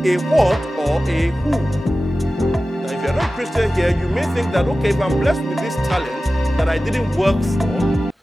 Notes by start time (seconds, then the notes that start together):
Already playing: D#3 A#3 C4 D4 G4 C5 D5 A#5
0.18 cabasa
0.38 C2, cabasa
0.52 kick, clap, cabasa, low woodblock
0.86 C2, cabasa
1.05 cabasa
1.20 kick, cabasa
1.39 G1
1.53 cabasa, low woodblock
1.73 cabasa
1.86 F1 D#3 F3 A3 C4 D#4 G4 F5 A5, kick, cabasa
2.21 cabasa
2.38 F1 F3 A3 C4 D#4 G4, cabasa
2.54 kick, cabasa, low woodblock
2.88 cabasa
3.07 F1, cabasa
3.21 kick, clap, cabasa
3.55 F1, cabasa, low woodblock
3.75 cabasa
3.89 kick, cabasa
4.09 F2
4.23 cabasa
4.42 cabasa
4.55 C2 D#3 A#3 C4 D4 G4 C5 D5 A#5, kick, cabasa, low woodblock
4.91 cabasa
5.07 C2 D#3 A#3 C4 D4, cabasa
5.12 G4
5.24 kick, cabasa
5.58 cabasa, low woodblock
5.77 C2, cabasa
5.92 kick, clap, cabasa
6.25 C2, cabasa
6.45 cabasa
6.59 kick, cabasa, low woodblock
6.78 G1
6.93 cabasa
7.12 cabasa
7.25 G1 F3 A3 B3 D4 G4 B4 F5 A5, kick, cabasa
7.60 cabasa, low woodblock
7.78 G1 F3 A3 B3 D4, cabasa
7.82 G4
7.94 kick, cabasa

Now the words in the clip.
A what or a who? Now, if you're not a Christian here, you may think that, okay, if I'm blessed with this talent that I didn't work for,